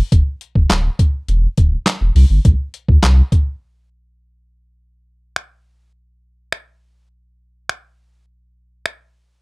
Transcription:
0.12 sub bass E1, kick, closed hi-hat
0.41 closed hi-hat
0.55 sub bass E1, kick
0.70 sub bass D1, snare, clap, closed hi-hat
0.99 kick, closed hi-hat
1.28 sub bass E1, closed hi-hat
1.57 sub bass D1, kick, closed hi-hat
1.86 snare, clap, closed hi-hat
2.01 sub bass E1
2.15 sub bass C2, open hi-hat
2.30 sub bass G1
2.45 sub bass C2, kick, closed hi-hat
2.74 closed hi-hat
2.88 sub bass D2, kick
3.03 sub bass C2, snare, clap, closed hi-hat
3.32 kick, closed hi-hat
5.36 finger snap
6.52 finger snap
7.69 finger snap
8.86 finger snap

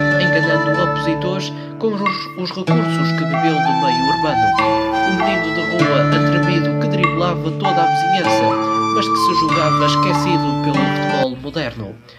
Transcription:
Already playing: guzheng D3 A3, dizi D5
0.11 guzheng D4
0.43 guzheng E4
0.74 guzheng A4
2.06 high woodblock
2.67 guzheng E3, dizi E5, high woodblock, low woodblock
3.34 dizi G5, high woodblock
3.66 dizi A5
4.22 dizi A5
4.30 dizi G5
4.54 guzheng A2, dizi C6
4.59 dizi A5, high woodblock
4.92 dizi G5
5.20 dizi E5, high woodblock, low woodblock
5.79 guzheng D3, high woodblock
5.84 dizi D5
6.12 guzheng A3
6.43 guzheng D4
7.04 high woodblock
7.64 dizi G5, high woodblock, low woodblock
8.24 guzheng A2, dizi A5, high woodblock
8.51 dizi D6 E6
9.17 dizi C6
9.48 guzheng D3, dizi D6, high woodblock
9.80 dizi C6
10.10 dizi A5
10.15 high woodblock, low woodblock
10.21 dizi A5 C6
10.71 guzheng G3, dizi A5
10.75 dizi G5, high woodblock
11.09 guzheng D4

